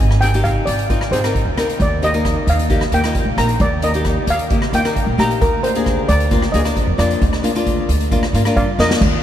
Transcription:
Already playing: G#5
0.00 G#1, kick
0.11 cross-stick
0.21 C4 D#4 G#4 G5, closed hi-hat
0.34 C4 D#4 G4, closed hi-hat
0.44 F5, kick, closed hi-hat
0.65 G#1 D5, closed hi-hat
0.79 closed hi-hat
0.90 C4 D#4 F4, kick, closed hi-hat
1.01 cross-stick
1.11 G#1 C4 D#4 G#4 C5, closed hi-hat
1.24 C4 D#4 A#4, cross-stick, closed hi-hat
1.35 kick, closed hi-hat
1.45 D#2
1.56 D2 C4 D#4 A#4, cross-stick, closed hi-hat
1.69 closed hi-hat
1.80 D#2 D5, kick, closed hi-hat
2.02 A#3 D#4 G4 D#5, closed hi-hat
2.14 A#3 D#4 A#4, closed hi-hat
2.25 kick, cross-stick, closed hi-hat
2.47 D#2 F5, closed hi-hat
2.59 closed hi-hat
2.70 A#3 D#4 G4, kick, closed hi-hat
2.81 cross-stick
2.91 D#2 A#3 D#4 G4 G5, closed hi-hat
3.04 A#3 D#4 F4, cross-stick, closed hi-hat
3.15 kick, closed hi-hat
3.25 A#1
3.37 A#1 A#3 D#4 A#4 A#5, cross-stick, closed hi-hat
3.49 closed hi-hat
3.60 D#2 D5, kick, closed hi-hat
3.82 A#3 D#4 A#4 D#5, closed hi-hat
3.94 A#3 D#4 G4, closed hi-hat
4.05 kick, cross-stick, closed hi-hat
4.27 D#2 F5, closed hi-hat
4.39 closed hi-hat
4.50 A#3 D#4 G4, kick, closed hi-hat
4.62 cross-stick
4.73 D#2 A#3 D#4 F4 G5, closed hi-hat
4.85 A#3 D#4 A#4, cross-stick, closed hi-hat
4.96 kick, closed hi-hat
5.06 A#1
5.18 A#1 A#3 D#4 G4 A#5, cross-stick, closed hi-hat
5.31 closed hi-hat
5.41 D2 A#4, kick, closed hi-hat
5.63 A#3 D4 F4 C5, closed hi-hat
5.75 A#3 D4 G#4, closed hi-hat
5.86 kick, cross-stick, closed hi-hat
6.09 D2 D5, closed hi-hat
6.20 closed hi-hat
6.31 A#3 D4 F4, kick, closed hi-hat
6.42 cross-stick
6.52 D2 A#3 D4 G#4 D#5, closed hi-hat
6.64 A#3 D4 F4, cross-stick, closed hi-hat
6.76 kick, closed hi-hat
6.87 F2
6.98 F2 A#3 D4 F4 D5, cross-stick, closed hi-hat
7.11 closed hi-hat
7.22 D2, kick, closed hi-hat
7.33 cross-stick
7.43 A#3 D4 F4, closed hi-hat
7.55 A#3 D4 F4, closed hi-hat
7.67 kick, closed hi-hat
7.89 D2, closed hi-hat
8.00 closed hi-hat
8.11 A#3 D4 F4, kick, closed hi-hat
8.23 cross-stick
8.33 G#2 A#3 D4 F4, closed hi-hat
8.45 A#3 D4 F4, cross-stick, closed hi-hat
8.56 G2 D5 F5, kick, closed hi-hat
8.79 F2 A#3 D4 F4 A#4 D#5, snare
8.91 snare
9.01 D#2, kick, crash

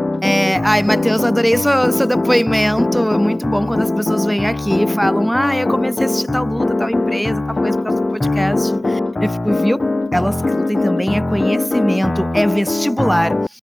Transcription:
Already playing: E3 G3 B3 C4 D4
0.24 E3 G3 B3 C4 D4
0.55 A1
0.87 E3 G3 B3 C4 D4
1.18 E3 G3 B3 C4 D4
1.52 G2
1.83 F3 G3 A3 C4 E4
2.14 F3 G3 A3 C4 E4
2.46 D2
2.78 F3 G3 A3 C4 E4
3.11 F3 G3 A3 C4 E4
3.43 D2
3.74 F3 G3 A3 C4 E4
4.06 F3 G3 A3 C4 E4
4.38 D2
4.70 F3 G3 A3 C4 E4
5.02 F3 G3 A3 C4 E4
5.34 G2
5.65 G3 A3 A#3 C4 F4
5.97 G3 A3 A#3 C4 F4
6.28 D2
6.60 G3 A3 A#3 C4 F4
6.92 G3 A3 A#3 C4 F4
7.25 D2
7.56 G3 A3 A#3 C4 F4
7.88 G3 A3 A#3 C4 F4
8.20 D2 D3
8.53 G3 A3 A#3 C4 F4
8.84 G3 A3 A#3 C4 F4
9.15 A#1
9.47 G#3 A#3 C4 C#4 D#4
9.80 G#3 A#3 C4 C#4 D#4
10.11 F1
10.43 G#3 A#3 C4 C#4 D#4
10.74 G#3 A#3 C4 C#4 D#4
11.07 F1
11.39 G#3 A#3 C4 C#4 D#4
11.71 G#3 A#3 C4 C#4 D#4
12.03 E2
12.34 G#3 D4 E4
12.67 G#3 D4 E4
12.98 A1 A2
13.30 G3 A3 B3 D4

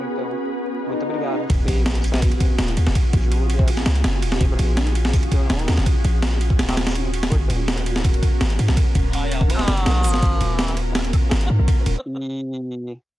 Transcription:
Already playing: B3 C#4 F#4 G#4 B4
0.77 swell
1.50 D#1 C#4 F4 F#4 G#4, kick, ride, sub drop
1.68 A#1, ride
1.86 snare, ride
1.95 ride
2.04 ride
2.14 snare
2.22 kick, ride
2.32 ride
2.40 kick, ride
2.59 D#1, snare, ride
2.68 ride
2.77 D#2, ride
2.87 F#1, snare
2.95 kick, ride
3.13 A#1, kick, ride
3.32 ride
3.50 ride
3.59 kick
3.68 ride
3.77 snare
3.86 C#2, snare, ride
3.96 ride
4.04 F#1, snare, ride
4.22 D#1, ride
4.32 snare
4.41 D#1, kick, ride
4.59 A#1, ride
4.77 snare, ride
4.87 ride
4.95 ride
5.05 snare
5.13 kick, ride
5.23 ride
5.32 kick, ride
5.50 D#1, snare, ride
5.59 ride
5.68 D#2, snare, ride
5.78 F#1, snare
5.86 kick, ride
6.05 A#1, ride
6.22 snare, ride
6.41 ride
6.50 kick
6.59 D#1, snare, ride
6.69 snare, ride
6.77 snare, ride
6.87 snare, ride
6.95 ride
7.14 ride
7.23 snare, ride
7.32 G#1 B3 A#4, kick, ride
7.50 D#1, ride
7.68 snare, ride
7.78 ride
7.86 ride
7.96 snare
8.04 kick, ride
8.14 ride
8.23 kick, ride
8.41 G#1, snare, ride
8.50 ride
8.59 G#2, ride
8.68 B1, snare
8.77 kick, ride
8.95 D#1, kick, ride
9.13 ride
9.32 ride
9.41 kick
9.50 ride
9.59 snare
9.68 F#1, snare, ride
9.77 ride
9.86 B1, snare, ride
10.04 G#1, ride
10.14 snare
10.22 G#1 F4, kick, ride
10.41 D#1, ride
10.59 snare, ride
10.68 ride
10.77 ride
10.95 snare, ride
11.05 ride
11.13 kick, ride
11.31 G#1, snare, ride
11.41 ride
11.50 G#2
11.59 B1
11.68 kick, ride
11.86 D#1, ride

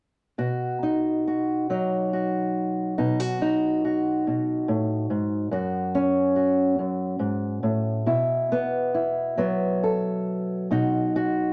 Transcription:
0.38 B2 F#4
0.83 D#4
1.27 F#4
1.70 F#3 D#4
2.13 F#4
2.98 B2 D#4
3.20 F#4
3.42 D#4
3.85 F#4
4.27 B2
4.68 A2
5.10 G#2
5.51 F#2 F#4
5.95 C#4
6.36 F#4
6.79 F#2
7.19 G#2
7.63 A2
8.06 B2 E4
8.52 B3
8.94 E4
9.37 F#3 B3
9.83 A4
10.71 B2 D#4 F#4
11.16 F#4

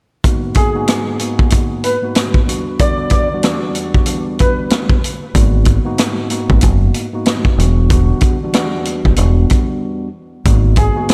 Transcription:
0.24 G#2 A#3 B3 D#4 F#4, kick, closed hi-hat
0.55 G#4, kick, closed hi-hat
0.74 G#2 A#3 B3 D#4 F#4
0.88 cross-stick, snare, closed hi-hat
1.19 G#2 A#3 B3 D#4 F#4, closed hi-hat
1.39 kick
1.50 kick, closed hi-hat
1.84 B4, closed hi-hat
2.02 G#2 A#3 B3 D#4 F#4
2.15 cross-stick, snare, closed hi-hat
2.34 kick
2.46 E2 G3 B3 D4 F#4, closed hi-hat
2.79 E2 G3 B3 D4 F#4 D5, kick, closed hi-hat
3.10 D5, kick, closed hi-hat
3.32 E2 G3 B3 D4 F#4
3.43 E2 G3 B3 D4 F#4, cross-stick, snare, closed hi-hat
3.75 closed hi-hat
3.94 kick
4.06 E2 G3 B3 D4 F#4, closed hi-hat
4.39 B4, kick, closed hi-hat
4.70 cross-stick, snare, closed hi-hat
4.90 kick
5.04 closed hi-hat
5.35 G#1 G#2 A#3 B3 D#4 F#4, kick, closed hi-hat
5.65 kick, closed hi-hat
5.84 G#2 A#3 B3 D#4 F#4
5.98 cross-stick, snare, closed hi-hat
6.30 G#2 A#3 B3 D#4 F#4, closed hi-hat
6.50 G#1, kick
6.61 F#1, kick, closed hi-hat
6.94 closed hi-hat
7.13 G#2 A#3 B3 D#4 F#4
7.26 cross-stick, snare, closed hi-hat
7.45 kick
7.57 E1 E2 G3 B3 D4 F#4, closed hi-hat
7.90 E2 G3 B3 D4 F#4, kick, closed hi-hat
8.21 kick, closed hi-hat
8.43 E2 G3 B3 D4 F#4
8.53 E2 G3 B3 D4 F#4, cross-stick, snare, closed hi-hat
8.85 closed hi-hat
9.05 F#1, kick
9.16 E1 E2 G3 B3 D4 F#4, closed hi-hat
9.50 kick, closed hi-hat
10.45 G#1 G#2 A#3 B3 D#4 F#4, kick, closed hi-hat
10.76 G#4, kick, closed hi-hat
10.95 G#2 A#3 B3 D#4 F#4
11.09 cross-stick, snare, closed hi-hat

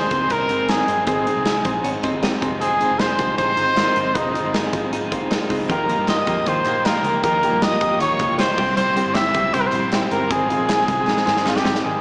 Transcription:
Already playing: D#3 G#3 C4 D#4 G#4 C5 C6
0.11 C#2 G#3 C4 D#4 G#4, kick, closed hi-hat
0.30 C2 G#2 D#3 G#3 C4 C#4 D#4 G#4 A#4 A#5, kick, closed hi-hat
0.41 D#4
0.49 G1 G#3 C4 D#4 G#4, closed hi-hat
0.68 D#3 G#3 C4 D#4 G#4 G#5, snare, closed hi-hat
0.87 G1 G#3 C4 D#4 G#4, closed hi-hat
1.06 G#1 G#2 D#3 G#3 C4 D#4 G#4 G#5, kick, closed hi-hat
1.26 G#3 C4 D#4 G#4, closed hi-hat
1.37 C2
1.45 D#3 G#3 C4 D#4 G#4, snare, closed hi-hat
1.64 A#1 G#3 C4 D#4 G#4, kick, closed hi-hat
1.83 G#1 G#2 D#3 G#3 C4 C#4 D#4 G#4, closed hi-hat
1.94 D#4
2.03 G1 G#3 C4 D#4 G#4 D#5, kick, closed hi-hat
2.22 D#3 G#3 C4 D#4 G4 G5, snare, closed hi-hat
2.41 F1 D#3 G#3 C4 D#4 F4 G#4 G#5, kick, closed hi-hat
2.61 F2 C3 D#3 G#3 C4 D#4 G#4 G#5, closed hi-hat
2.80 D#3 G#3 C4 D#4 F4 G#4, closed hi-hat
2.91 F1
2.99 C3 D#3 G#3 D#4 F4 G#4 C5 C6, snare, closed hi-hat
3.18 C2 D#3 G#3 C4 D#4 F4 G4, kick, snare, closed hi-hat
3.38 A#1 F2 C3 D#3 G#3 D#4 F4 G#4 C5 C6, kick, closed hi-hat
3.56 G#1 D#3 G#3 C4 D#4 F4 G#4, closed hi-hat
3.75 C3 D#3 G#3 D#4 F4 A#4, snare, closed hi-hat
3.79 D#4
3.95 G1 D#3 G#3 C4 D#4 F4 G#4, closed hi-hat
4.14 F1 F2 C3 D#3 G#3 C4 D#4 F4 G#4 D#5, kick, closed hi-hat
4.34 G#3 C4 D#4 F4 G#4, closed hi-hat
4.38 D#3
4.44 G1
4.52 C3 D#3 G#3 D#4 F4 G#4, snare, closed hi-hat
4.57 D#4
4.72 G#1 D#3 G#3 C4 D#4 F4 G#4, kick, closed hi-hat
4.92 F2 C3 D#3 G#3 D#4 F4 G#4, closed hi-hat
5.11 D#3 G#3 C4 D#4 F4 G#4, kick, closed hi-hat
5.30 C3 D#3 G#3 D#4 F4 G#4, snare, closed hi-hat
5.50 C#2 D#3 G#3 C4 D#4 F4 G#4, kick, open hi-hat
5.69 D#2 D#3 F3 A#3 D#4 F4 G4 A#4 A#5, kick, closed hi-hat
5.89 A#3 D#4 F4 G4 A#4, closed hi-hat
5.98 G2
6.07 F3 A#3 D#4 F4 G4 D#5 D#6, snare, clap, closed hi-hat
6.18 G4
6.27 F2 A#3 D#4 F4 G4, kick, snare, closed hi-hat
6.46 D#2 D#3 F3 A#3 D#4 F4 G4 C5 C6, kick, closed hi-hat
6.65 A#1 A#3 D#4 F4 G4, clap, closed hi-hat
6.85 F3 A#3 D#4 F4 G4 A#4 A#5, snare, clap, closed hi-hat
7.03 C#2 A#3 D#4 F4 G4, closed hi-hat
7.23 D#2 D#3 F3 A#3 D#4 F4 G4 A#4 A#5, kick, closed hi-hat
7.43 A#3 D#4 F4 G4, closed hi-hat
7.52 G2
7.62 F3 A#3 D#4 F4 G4 D#5 D#6, snare, clap, closed hi-hat
7.66 G4
7.80 F2 D#4 F4 G4, kick, closed hi-hat
7.85 A#3
7.99 D#2 D#3 F3 A#3 D#4 F4 G4 C#5 C#6, closed hi-hat
8.18 C#2 D#4 F4 G4, kick, clap, closed hi-hat
8.22 A#3
8.37 F3 A#3 D#4 F4 G4 C5 C6, snare, clap, closed hi-hat
8.42 D#4 G4
8.57 C2 G3 C4 E4 G4, kick, crash
8.77 C3 G3 C4 E4 G4 C5 C6, closed hi-hat
8.96 C4 E4 G4, closed hi-hat
9.06 G1
9.14 G3 C4 E4 G4 E5 E6, snare, clap, closed hi-hat
9.19 G4
9.34 C#2 C4 E4 G4, kick, closed hi-hat
9.54 C2 C3 G3 C4 E4 G4 C5 C6, kick, closed hi-hat
9.61 A#4 A#5
9.67 C5 C6
9.72 A#1 C4 E4 G4, clap, closed hi-hat
9.92 G3 C4 E4 G4, snare, clap, closed hi-hat
10.11 G1 C4 E4 G4 A#4 A#5, closed hi-hat
10.30 G#1 G#2 D#3 G#3 C4 D#4 G#4 G#5, kick, closed hi-hat
10.49 G#3 C4 D#4 F4 G#4, closed hi-hat
10.60 A#1
10.68 G#3 C4 D#4 G#4, snare, clap, closed hi-hat
10.88 C2 G#3 C4 D#4 G#4, kick, closed hi-hat
11.06 A#1 G#2 D#3 G#3 C4 D#4 G#4, snare
11.17 snare
11.26 G#1 G#3 C4 D#4 G#4, snare, clap
11.37 snare
11.45 G#3 C4 D#4 F4 G#4, snare, clap
11.56 G4, snare
11.65 G1 G#3 C4 D#4 G#4, snare
11.75 snare
11.84 G#1 D#3 G#3 C4 D#4 G#4 A#4

